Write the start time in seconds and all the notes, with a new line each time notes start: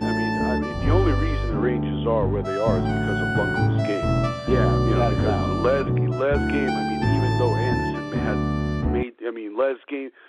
Already playing: A1 A2 F#3 A3 D4 A4 A5
0.39 D2 D3 F#3 A3 D4 A4
0.62 D5
0.68 E1 E2
0.73 F1 F2
0.79 F#1 F#2
0.84 G1 G2 D3 G3 B3 G4
1.53 D2 D3 G3 B3 G4
2.20 G1 G2 D3 G3 B3 G4
2.44 E5
2.66 A1 A2 D3 F#3 A3 F#4
2.84 G5
2.88 F#5
3.35 A1 A2 D3 F#3 A3 F#4
3.55 A1 A2 C#3 G3 A3 E4 G5
3.78 E5
4.02 E1 E2 C#3 G3 A3 E4
4.23 D5
4.47 B1 B2 D3 A3 B3 F#4
5.16 F#1 F#2 D3 A3 B3 F#4
5.86 B1 B2 D3 A3 B3 F#4
6.11 E5
6.30 D2 D3 F#3 A3 E4 F#5
6.67 G5
7.01 A1 A2 D3 F#3 A3 E4 A5
7.70 D2 D3 F#3 A3 E4
7.94 D5
8.13 D2 D3 F#3 B3 F#4
8.82 D2 D3 F#3 B3 F#4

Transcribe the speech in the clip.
I mean, I mean, the only reason the Rangers are where they are is because of Lundqvist's game. Yeah, You know, because doubt. last last game, I mean, even though Anderson may- had made, I mean, last game,